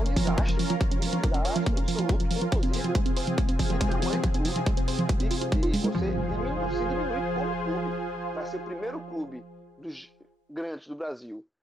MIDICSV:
0, 0, Header, 1, 5, 480
1, 0, Start_track
1, 0, Key_signature, -4, "minor"
1, 0, Tempo, 428571
1, 904, Time_signature, 4, 2, 24, 8
1, 12388, End_track
2, 0, Start_track
2, 0, Title_t, "Analog synth pad"
2, 0, Program_c, 0, 89
2, 0, Note_on_c, 0, 61, 84
2, 0, Note_on_c, 0, 65, 75
2, 0, Note_on_c, 0, 70, 86
2, 2785, Note_off_c, 0, 61, 0
2, 2785, Note_off_c, 0, 70, 0
2, 2824, Note_on_c, 0, 60, 75
2, 2825, Note_on_c, 0, 48, 80
2, 2826, Note_on_c, 0, 68, 84
2, 6619, Note_off_c, 0, 65, 0
2, 6625, Note_off_c, 0, 60, 0
2, 6626, Note_off_c, 0, 48, 0
2, 6626, Note_off_c, 0, 68, 0
2, 6665, Note_on_c, 0, 65, 72
2, 6665, Note_on_c, 0, 72, 88
2, 6667, Note_on_c, 0, 53, 79
2, 6667, Note_on_c, 0, 68, 72
2, 11356, Note_off_c, 0, 53, 0
2, 11356, Note_off_c, 0, 65, 0
2, 11356, Note_off_c, 0, 68, 0
2, 11356, Note_off_c, 0, 72, 0
2, 12388, End_track
3, 0, Start_track
3, 0, Title_t, "Synth arpeggio sound"
3, 0, Program_c, 1, 84
3, 65, Note_on_c, 1, 61, 75
3, 131, Note_off_c, 1, 61, 0
3, 185, Note_on_c, 1, 53, 74
3, 284, Note_off_c, 1, 53, 0
3, 306, Note_on_c, 1, 53, 76
3, 371, Note_off_c, 1, 53, 0
3, 424, Note_on_c, 1, 58, 91
3, 490, Note_off_c, 1, 58, 0
3, 545, Note_on_c, 1, 53, 71
3, 611, Note_off_c, 1, 53, 0
3, 665, Note_on_c, 1, 53, 75
3, 731, Note_off_c, 1, 53, 0
3, 786, Note_on_c, 1, 53, 96
3, 851, Note_off_c, 1, 53, 0
3, 904, Note_on_c, 1, 53, 80
3, 970, Note_off_c, 1, 53, 0
3, 1024, Note_on_c, 1, 61, 74
3, 1090, Note_off_c, 1, 61, 0
3, 1145, Note_on_c, 1, 53, 70
3, 1244, Note_off_c, 1, 53, 0
3, 1264, Note_on_c, 1, 53, 73
3, 1330, Note_off_c, 1, 53, 0
3, 1385, Note_on_c, 1, 58, 99
3, 1451, Note_off_c, 1, 58, 0
3, 1506, Note_on_c, 1, 61, 73
3, 1571, Note_off_c, 1, 61, 0
3, 1624, Note_on_c, 1, 73, 76
3, 1690, Note_off_c, 1, 73, 0
3, 1745, Note_on_c, 1, 53, 75
3, 1844, Note_off_c, 1, 53, 0
3, 1866, Note_on_c, 1, 58, 80
3, 1931, Note_off_c, 1, 58, 0
3, 1985, Note_on_c, 1, 61, 71
3, 2051, Note_off_c, 1, 61, 0
3, 2106, Note_on_c, 1, 53, 73
3, 2204, Note_off_c, 1, 53, 0
3, 2226, Note_on_c, 1, 53, 75
3, 2291, Note_off_c, 1, 53, 0
3, 2345, Note_on_c, 1, 58, 90
3, 2411, Note_off_c, 1, 58, 0
3, 2465, Note_on_c, 1, 53, 74
3, 2531, Note_off_c, 1, 53, 0
3, 2585, Note_on_c, 1, 53, 76
3, 2651, Note_off_c, 1, 53, 0
3, 2706, Note_on_c, 1, 53, 97
3, 2771, Note_off_c, 1, 53, 0
3, 2946, Note_on_c, 1, 60, 73
3, 3011, Note_off_c, 1, 60, 0
3, 3065, Note_on_c, 1, 53, 74
3, 3164, Note_off_c, 1, 53, 0
3, 3186, Note_on_c, 1, 53, 75
3, 3251, Note_off_c, 1, 53, 0
3, 3306, Note_on_c, 1, 56, 95
3, 3371, Note_off_c, 1, 56, 0
3, 3425, Note_on_c, 1, 60, 77
3, 3491, Note_off_c, 1, 60, 0
3, 3547, Note_on_c, 1, 72, 73
3, 3612, Note_off_c, 1, 72, 0
3, 3668, Note_on_c, 1, 53, 73
3, 3765, Note_off_c, 1, 53, 0
3, 3787, Note_on_c, 1, 56, 79
3, 3852, Note_off_c, 1, 56, 0
3, 3906, Note_on_c, 1, 60, 72
3, 3971, Note_off_c, 1, 60, 0
3, 4027, Note_on_c, 1, 53, 71
3, 4125, Note_off_c, 1, 53, 0
3, 4147, Note_on_c, 1, 53, 76
3, 4212, Note_off_c, 1, 53, 0
3, 4266, Note_on_c, 1, 56, 91
3, 4331, Note_off_c, 1, 56, 0
3, 4385, Note_on_c, 1, 53, 72
3, 4451, Note_off_c, 1, 53, 0
3, 4506, Note_on_c, 1, 53, 78
3, 4571, Note_off_c, 1, 53, 0
3, 4625, Note_on_c, 1, 53, 93
3, 4691, Note_off_c, 1, 53, 0
3, 4746, Note_on_c, 1, 53, 80
3, 4811, Note_off_c, 1, 53, 0
3, 4867, Note_on_c, 1, 60, 73
3, 4931, Note_off_c, 1, 60, 0
3, 4985, Note_on_c, 1, 53, 71
3, 5084, Note_off_c, 1, 53, 0
3, 5107, Note_on_c, 1, 53, 72
3, 5171, Note_off_c, 1, 53, 0
3, 5226, Note_on_c, 1, 56, 98
3, 5291, Note_off_c, 1, 56, 0
3, 5346, Note_on_c, 1, 60, 75
3, 5411, Note_off_c, 1, 60, 0
3, 5465, Note_on_c, 1, 72, 72
3, 5530, Note_off_c, 1, 72, 0
3, 5585, Note_on_c, 1, 53, 71
3, 5684, Note_off_c, 1, 53, 0
3, 5704, Note_on_c, 1, 56, 80
3, 5770, Note_off_c, 1, 56, 0
3, 5824, Note_on_c, 1, 60, 73
3, 5890, Note_off_c, 1, 60, 0
3, 5945, Note_on_c, 1, 65, 97
3, 5984, Note_off_c, 1, 65, 0
3, 6064, Note_on_c, 1, 65, 75
3, 6130, Note_off_c, 1, 65, 0
3, 6184, Note_on_c, 1, 56, 77
3, 6250, Note_off_c, 1, 56, 0
3, 6304, Note_on_c, 1, 65, 94
3, 6370, Note_off_c, 1, 65, 0
3, 6422, Note_on_c, 1, 56, 76
3, 6489, Note_off_c, 1, 56, 0
3, 6542, Note_on_c, 1, 56, 74
3, 6582, Note_off_c, 1, 56, 0
3, 6661, Note_on_c, 1, 53, 89
3, 6885, Note_off_c, 1, 53, 0
3, 12388, End_track
4, 0, Start_track
4, 0, Title_t, "Impact"
4, 0, Program_c, 2, 103
4, 6663, Note_on_c, 2, 60, 58
4, 11530, Note_off_c, 2, 60, 0
4, 12388, End_track
5, 0, Start_track
5, 0, Title_t, "Drums"
5, 64, Note_on_c, 9, 42, 47
5, 176, Note_off_c, 9, 42, 0
5, 184, Note_on_c, 9, 36, 59
5, 185, Note_on_c, 9, 46, 98
5, 296, Note_off_c, 9, 36, 0
5, 297, Note_off_c, 9, 46, 0
5, 305, Note_on_c, 9, 42, 49
5, 417, Note_off_c, 9, 42, 0
5, 423, Note_on_c, 9, 36, 112
5, 424, Note_on_c, 9, 42, 80
5, 535, Note_off_c, 9, 36, 0
5, 536, Note_off_c, 9, 42, 0
5, 544, Note_on_c, 9, 42, 47
5, 656, Note_off_c, 9, 42, 0
5, 664, Note_on_c, 9, 46, 99
5, 776, Note_off_c, 9, 46, 0
5, 784, Note_on_c, 9, 42, 47
5, 896, Note_off_c, 9, 42, 0
5, 903, Note_on_c, 9, 36, 110
5, 904, Note_on_c, 9, 42, 85
5, 1015, Note_off_c, 9, 36, 0
5, 1016, Note_off_c, 9, 42, 0
5, 1024, Note_on_c, 9, 42, 51
5, 1136, Note_off_c, 9, 42, 0
5, 1143, Note_on_c, 9, 46, 94
5, 1255, Note_off_c, 9, 46, 0
5, 1263, Note_on_c, 9, 42, 50
5, 1375, Note_off_c, 9, 42, 0
5, 1384, Note_on_c, 9, 36, 108
5, 1384, Note_on_c, 9, 42, 86
5, 1496, Note_off_c, 9, 36, 0
5, 1496, Note_off_c, 9, 42, 0
5, 1504, Note_on_c, 9, 42, 49
5, 1616, Note_off_c, 9, 42, 0
5, 1624, Note_on_c, 9, 46, 97
5, 1736, Note_off_c, 9, 46, 0
5, 1744, Note_on_c, 9, 42, 49
5, 1856, Note_off_c, 9, 42, 0
5, 1863, Note_on_c, 9, 36, 107
5, 1864, Note_on_c, 9, 42, 87
5, 1975, Note_off_c, 9, 36, 0
5, 1976, Note_off_c, 9, 42, 0
5, 1984, Note_on_c, 9, 42, 52
5, 2096, Note_off_c, 9, 42, 0
5, 2105, Note_on_c, 9, 46, 96
5, 2217, Note_off_c, 9, 46, 0
5, 2225, Note_on_c, 9, 42, 49
5, 2337, Note_off_c, 9, 42, 0
5, 2344, Note_on_c, 9, 36, 105
5, 2344, Note_on_c, 9, 42, 84
5, 2456, Note_off_c, 9, 36, 0
5, 2456, Note_off_c, 9, 42, 0
5, 2464, Note_on_c, 9, 42, 48
5, 2576, Note_off_c, 9, 42, 0
5, 2583, Note_on_c, 9, 46, 96
5, 2695, Note_off_c, 9, 46, 0
5, 2704, Note_on_c, 9, 42, 49
5, 2816, Note_off_c, 9, 42, 0
5, 2823, Note_on_c, 9, 42, 88
5, 2824, Note_on_c, 9, 36, 108
5, 2935, Note_off_c, 9, 42, 0
5, 2936, Note_off_c, 9, 36, 0
5, 2944, Note_on_c, 9, 42, 48
5, 3056, Note_off_c, 9, 42, 0
5, 3063, Note_on_c, 9, 46, 94
5, 3175, Note_off_c, 9, 46, 0
5, 3184, Note_on_c, 9, 42, 51
5, 3296, Note_off_c, 9, 42, 0
5, 3304, Note_on_c, 9, 36, 106
5, 3304, Note_on_c, 9, 42, 85
5, 3416, Note_off_c, 9, 36, 0
5, 3416, Note_off_c, 9, 42, 0
5, 3425, Note_on_c, 9, 42, 50
5, 3537, Note_off_c, 9, 42, 0
5, 3545, Note_on_c, 9, 46, 96
5, 3657, Note_off_c, 9, 46, 0
5, 3665, Note_on_c, 9, 42, 51
5, 3777, Note_off_c, 9, 42, 0
5, 3785, Note_on_c, 9, 36, 111
5, 3785, Note_on_c, 9, 42, 90
5, 3897, Note_off_c, 9, 36, 0
5, 3897, Note_off_c, 9, 42, 0
5, 3905, Note_on_c, 9, 42, 50
5, 4017, Note_off_c, 9, 42, 0
5, 4024, Note_on_c, 9, 36, 54
5, 4024, Note_on_c, 9, 46, 91
5, 4136, Note_off_c, 9, 36, 0
5, 4136, Note_off_c, 9, 46, 0
5, 4145, Note_on_c, 9, 42, 50
5, 4257, Note_off_c, 9, 42, 0
5, 4264, Note_on_c, 9, 36, 105
5, 4265, Note_on_c, 9, 42, 89
5, 4376, Note_off_c, 9, 36, 0
5, 4377, Note_off_c, 9, 42, 0
5, 4385, Note_on_c, 9, 42, 48
5, 4497, Note_off_c, 9, 42, 0
5, 4504, Note_on_c, 9, 46, 95
5, 4616, Note_off_c, 9, 46, 0
5, 4624, Note_on_c, 9, 42, 51
5, 4736, Note_off_c, 9, 42, 0
5, 4744, Note_on_c, 9, 36, 107
5, 4744, Note_on_c, 9, 42, 90
5, 4856, Note_off_c, 9, 36, 0
5, 4856, Note_off_c, 9, 42, 0
5, 4864, Note_on_c, 9, 42, 51
5, 4976, Note_off_c, 9, 42, 0
5, 4983, Note_on_c, 9, 46, 92
5, 5095, Note_off_c, 9, 46, 0
5, 5104, Note_on_c, 9, 42, 51
5, 5216, Note_off_c, 9, 42, 0
5, 5224, Note_on_c, 9, 36, 105
5, 5224, Note_on_c, 9, 42, 91
5, 5336, Note_off_c, 9, 36, 0
5, 5336, Note_off_c, 9, 42, 0
5, 5345, Note_on_c, 9, 42, 51
5, 5457, Note_off_c, 9, 42, 0
5, 5464, Note_on_c, 9, 46, 96
5, 5576, Note_off_c, 9, 46, 0
5, 5585, Note_on_c, 9, 42, 50
5, 5697, Note_off_c, 9, 42, 0
5, 5703, Note_on_c, 9, 36, 109
5, 5704, Note_on_c, 9, 42, 88
5, 5815, Note_off_c, 9, 36, 0
5, 5816, Note_off_c, 9, 42, 0
5, 5825, Note_on_c, 9, 42, 53
5, 5937, Note_off_c, 9, 42, 0
5, 5944, Note_on_c, 9, 46, 92
5, 6056, Note_off_c, 9, 46, 0
5, 6065, Note_on_c, 9, 42, 53
5, 6177, Note_off_c, 9, 42, 0
5, 6183, Note_on_c, 9, 36, 103
5, 6184, Note_on_c, 9, 42, 89
5, 6295, Note_off_c, 9, 36, 0
5, 6296, Note_off_c, 9, 42, 0
5, 6304, Note_on_c, 9, 42, 49
5, 6416, Note_off_c, 9, 42, 0
5, 6424, Note_on_c, 9, 46, 95
5, 6536, Note_off_c, 9, 46, 0
5, 6545, Note_on_c, 9, 42, 53
5, 6657, Note_off_c, 9, 42, 0
5, 12388, End_track
0, 0, End_of_file